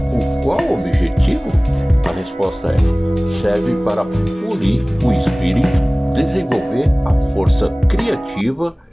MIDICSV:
0, 0, Header, 1, 6, 480
1, 0, Start_track
1, 0, Key_signature, 4, "minor"
1, 0, Tempo, 740741
1, 1803, Time_signature, 4, 2, 24, 8
1, 5451, End_track
2, 0, Start_track
2, 0, Title_t, "Vibraphone"
2, 0, Program_c, 0, 11
2, 0, Note_on_c, 0, 61, 77
2, 0, Note_on_c, 0, 71, 68
2, 0, Note_on_c, 0, 75, 66
2, 0, Note_on_c, 0, 76, 73
2, 0, Note_on_c, 0, 78, 79
2, 17, Control_c, 0, 64, 127
2, 1765, Note_off_c, 0, 61, 0
2, 1772, Note_off_c, 0, 71, 0
2, 1775, Note_on_c, 0, 54, 75
2, 1780, Note_off_c, 0, 75, 0
2, 1788, Note_off_c, 0, 76, 0
2, 1794, Note_on_c, 0, 64, 67
2, 1796, Note_off_c, 0, 78, 0
2, 1812, Control_c, 0, 64, 0
2, 1816, Note_on_c, 0, 68, 66
2, 1837, Note_on_c, 0, 71, 80
2, 1914, Control_c, 0, 64, 127
2, 3203, Note_off_c, 0, 54, 0
2, 3213, Note_off_c, 0, 64, 0
2, 3224, Note_off_c, 0, 68, 0
2, 3234, Note_off_c, 0, 71, 0
2, 3235, Note_on_c, 0, 61, 77
2, 3245, Note_on_c, 0, 71, 71
2, 3250, Control_c, 0, 64, 0
2, 3252, Note_on_c, 0, 75, 69
2, 3260, Note_on_c, 0, 76, 67
2, 3268, Note_on_c, 0, 78, 89
2, 3356, Control_c, 0, 64, 127
2, 3686, Note_off_c, 0, 61, 0
2, 3694, Note_on_c, 0, 61, 75
2, 3703, Note_off_c, 0, 71, 0
2, 3710, Note_on_c, 0, 71, 69
2, 3718, Note_off_c, 0, 75, 0
2, 3725, Note_on_c, 0, 75, 74
2, 3730, Control_c, 0, 64, 0
2, 3732, Note_off_c, 0, 76, 0
2, 3735, Note_off_c, 0, 78, 0
2, 3740, Note_on_c, 0, 76, 72
2, 3757, Note_on_c, 0, 78, 83
2, 3859, Control_c, 0, 64, 127
2, 5154, Note_off_c, 0, 78, 0
2, 5165, Note_on_c, 0, 87, 64
2, 5168, Note_on_c, 0, 80, 53
2, 5392, Note_off_c, 0, 87, 0
2, 5394, Note_off_c, 0, 80, 0
2, 5407, Note_on_c, 0, 85, 68
2, 5412, Note_on_c, 0, 80, 60
2, 5451, Note_off_c, 0, 61, 0
2, 5451, Note_off_c, 0, 71, 0
2, 5451, Note_off_c, 0, 75, 0
2, 5451, Note_off_c, 0, 76, 0
2, 5451, Note_off_c, 0, 80, 0
2, 5451, Note_off_c, 0, 85, 0
2, 5451, End_track
3, 0, Start_track
3, 0, Title_t, "Flute section"
3, 0, Program_c, 1, 73
3, 0, Note_on_c, 1, 64, 73
3, 0, Note_on_c, 1, 71, 71
3, 0, Note_on_c, 1, 73, 67
3, 0, Note_on_c, 1, 78, 81
3, 1784, Note_off_c, 1, 73, 0
3, 1801, Note_on_c, 1, 68, 67
3, 3061, Note_off_c, 1, 78, 0
3, 3228, Note_off_c, 1, 68, 0
3, 3244, Note_on_c, 1, 78, 74
3, 3245, Note_on_c, 1, 73, 62
3, 3553, Note_off_c, 1, 64, 0
3, 3571, Note_off_c, 1, 71, 0
3, 3715, Note_off_c, 1, 73, 0
3, 3715, Note_off_c, 1, 78, 0
3, 3722, Note_on_c, 1, 73, 65
3, 3723, Note_on_c, 1, 78, 79
3, 3724, Note_on_c, 1, 64, 70
3, 3724, Note_on_c, 1, 71, 66
3, 5451, Note_off_c, 1, 64, 0
3, 5451, Note_off_c, 1, 71, 0
3, 5451, Note_off_c, 1, 73, 0
3, 5451, Note_off_c, 1, 78, 0
3, 5451, End_track
4, 0, Start_track
4, 0, Title_t, "Fingered electric bass"
4, 0, Program_c, 2, 33
4, 0, Note_on_c, 2, 37, 109
4, 294, Note_off_c, 2, 37, 0
4, 763, Note_on_c, 2, 35, 88
4, 833, Note_off_c, 2, 35, 0
4, 1087, Note_on_c, 2, 37, 89
4, 1291, Note_off_c, 2, 37, 0
4, 1724, Note_on_c, 2, 28, 82
4, 1802, Note_off_c, 2, 28, 0
4, 1802, Note_on_c, 2, 30, 108
4, 2214, Note_off_c, 2, 30, 0
4, 2684, Note_on_c, 2, 32, 88
4, 2754, Note_off_c, 2, 32, 0
4, 3009, Note_on_c, 2, 35, 85
4, 3140, Note_off_c, 2, 35, 0
4, 3166, Note_on_c, 2, 32, 82
4, 3234, Note_off_c, 2, 32, 0
4, 3247, Note_on_c, 2, 37, 91
4, 3379, Note_off_c, 2, 37, 0
4, 3405, Note_on_c, 2, 35, 83
4, 3474, Note_off_c, 2, 35, 0
4, 3488, Note_on_c, 2, 35, 86
4, 3692, Note_off_c, 2, 35, 0
4, 3722, Note_on_c, 2, 37, 112
4, 4133, Note_off_c, 2, 37, 0
4, 4448, Note_on_c, 2, 37, 83
4, 5056, Note_off_c, 2, 37, 0
4, 5451, End_track
5, 0, Start_track
5, 0, Title_t, "Muted fingered electric bass strokes"
5, 999, Note_on_c, 9, 29, 46
5, 1064, Note_off_c, 9, 29, 0
5, 5451, End_track
6, 0, Start_track
6, 0, Title_t, "Drums"
6, 123, Note_on_c, 9, 82, 55
6, 137, Note_on_c, 9, 42, 60
6, 187, Note_off_c, 9, 82, 0
6, 202, Note_off_c, 9, 42, 0
6, 274, Note_on_c, 9, 42, 32
6, 280, Note_on_c, 9, 82, 51
6, 339, Note_off_c, 9, 42, 0
6, 345, Note_off_c, 9, 82, 0
6, 370, Note_on_c, 9, 82, 66
6, 381, Note_on_c, 9, 37, 108
6, 381, Note_on_c, 9, 42, 80
6, 435, Note_off_c, 9, 82, 0
6, 446, Note_off_c, 9, 37, 0
6, 446, Note_off_c, 9, 42, 0
6, 600, Note_on_c, 9, 82, 49
6, 604, Note_on_c, 9, 36, 92
6, 605, Note_on_c, 9, 42, 67
6, 665, Note_off_c, 9, 82, 0
6, 669, Note_off_c, 9, 36, 0
6, 670, Note_off_c, 9, 42, 0
6, 759, Note_on_c, 9, 36, 85
6, 770, Note_on_c, 9, 82, 44
6, 824, Note_off_c, 9, 36, 0
6, 829, Note_off_c, 9, 82, 0
6, 829, Note_on_c, 9, 82, 72
6, 846, Note_on_c, 9, 42, 89
6, 893, Note_off_c, 9, 82, 0
6, 911, Note_off_c, 9, 42, 0
6, 996, Note_on_c, 9, 36, 93
6, 1061, Note_off_c, 9, 36, 0
6, 1070, Note_on_c, 9, 42, 52
6, 1086, Note_on_c, 9, 82, 44
6, 1135, Note_off_c, 9, 42, 0
6, 1151, Note_off_c, 9, 82, 0
6, 1230, Note_on_c, 9, 36, 102
6, 1249, Note_on_c, 9, 82, 47
6, 1295, Note_off_c, 9, 36, 0
6, 1313, Note_off_c, 9, 82, 0
6, 1320, Note_on_c, 9, 42, 67
6, 1323, Note_on_c, 9, 82, 67
6, 1334, Note_on_c, 9, 37, 110
6, 1385, Note_off_c, 9, 42, 0
6, 1388, Note_off_c, 9, 82, 0
6, 1399, Note_off_c, 9, 37, 0
6, 1564, Note_on_c, 9, 82, 47
6, 1570, Note_on_c, 9, 42, 63
6, 1629, Note_off_c, 9, 82, 0
6, 1635, Note_off_c, 9, 42, 0
6, 1728, Note_on_c, 9, 82, 53
6, 1792, Note_off_c, 9, 82, 0
6, 1799, Note_on_c, 9, 36, 100
6, 1805, Note_on_c, 9, 42, 87
6, 1805, Note_on_c, 9, 82, 68
6, 1863, Note_off_c, 9, 36, 0
6, 1869, Note_off_c, 9, 42, 0
6, 1870, Note_off_c, 9, 82, 0
6, 2045, Note_on_c, 9, 82, 56
6, 2055, Note_on_c, 9, 42, 60
6, 2110, Note_off_c, 9, 82, 0
6, 2119, Note_off_c, 9, 42, 0
6, 2204, Note_on_c, 9, 82, 49
6, 2269, Note_off_c, 9, 82, 0
6, 2292, Note_on_c, 9, 82, 61
6, 2303, Note_on_c, 9, 42, 80
6, 2357, Note_off_c, 9, 82, 0
6, 2368, Note_off_c, 9, 42, 0
6, 2520, Note_on_c, 9, 82, 50
6, 2525, Note_on_c, 9, 42, 68
6, 2585, Note_off_c, 9, 82, 0
6, 2590, Note_off_c, 9, 42, 0
6, 2681, Note_on_c, 9, 42, 35
6, 2690, Note_on_c, 9, 82, 45
6, 2746, Note_off_c, 9, 42, 0
6, 2750, Note_off_c, 9, 82, 0
6, 2750, Note_on_c, 9, 82, 65
6, 2765, Note_on_c, 9, 42, 88
6, 2814, Note_off_c, 9, 82, 0
6, 2830, Note_off_c, 9, 42, 0
6, 2993, Note_on_c, 9, 42, 53
6, 3005, Note_on_c, 9, 82, 43
6, 3057, Note_off_c, 9, 42, 0
6, 3070, Note_off_c, 9, 82, 0
6, 3159, Note_on_c, 9, 42, 33
6, 3168, Note_on_c, 9, 82, 49
6, 3224, Note_off_c, 9, 42, 0
6, 3233, Note_off_c, 9, 82, 0
6, 3242, Note_on_c, 9, 82, 61
6, 3243, Note_on_c, 9, 42, 64
6, 3306, Note_off_c, 9, 82, 0
6, 3308, Note_off_c, 9, 42, 0
6, 3415, Note_on_c, 9, 38, 81
6, 3480, Note_off_c, 9, 38, 0
6, 3480, Note_on_c, 9, 82, 46
6, 3495, Note_on_c, 9, 46, 45
6, 3545, Note_off_c, 9, 82, 0
6, 3559, Note_off_c, 9, 46, 0
6, 3642, Note_on_c, 9, 42, 37
6, 3642, Note_on_c, 9, 82, 49
6, 3654, Note_on_c, 9, 38, 90
6, 3706, Note_off_c, 9, 42, 0
6, 3707, Note_off_c, 9, 82, 0
6, 3718, Note_off_c, 9, 38, 0
6, 3718, Note_on_c, 9, 36, 102
6, 3720, Note_on_c, 9, 82, 63
6, 3783, Note_off_c, 9, 36, 0
6, 3784, Note_off_c, 9, 82, 0
6, 3963, Note_on_c, 9, 82, 52
6, 4028, Note_off_c, 9, 82, 0
6, 4210, Note_on_c, 9, 82, 64
6, 4223, Note_on_c, 9, 37, 110
6, 4274, Note_off_c, 9, 82, 0
6, 4288, Note_off_c, 9, 37, 0
6, 4442, Note_on_c, 9, 82, 52
6, 4444, Note_on_c, 9, 36, 86
6, 4507, Note_off_c, 9, 82, 0
6, 4509, Note_off_c, 9, 36, 0
6, 4600, Note_on_c, 9, 36, 89
6, 4665, Note_off_c, 9, 36, 0
6, 4673, Note_on_c, 9, 82, 71
6, 4738, Note_off_c, 9, 82, 0
6, 4837, Note_on_c, 9, 36, 94
6, 4902, Note_off_c, 9, 36, 0
6, 4928, Note_on_c, 9, 82, 44
6, 4993, Note_off_c, 9, 82, 0
6, 5072, Note_on_c, 9, 36, 99
6, 5136, Note_off_c, 9, 36, 0
6, 5165, Note_on_c, 9, 82, 69
6, 5178, Note_on_c, 9, 37, 116
6, 5230, Note_off_c, 9, 82, 0
6, 5243, Note_off_c, 9, 37, 0
6, 5402, Note_on_c, 9, 82, 47
6, 5451, Note_off_c, 9, 82, 0
6, 5451, End_track
0, 0, End_of_file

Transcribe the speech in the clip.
por qual objetivo? A resposta é: serve para polir o espírito desenvolver a força criativa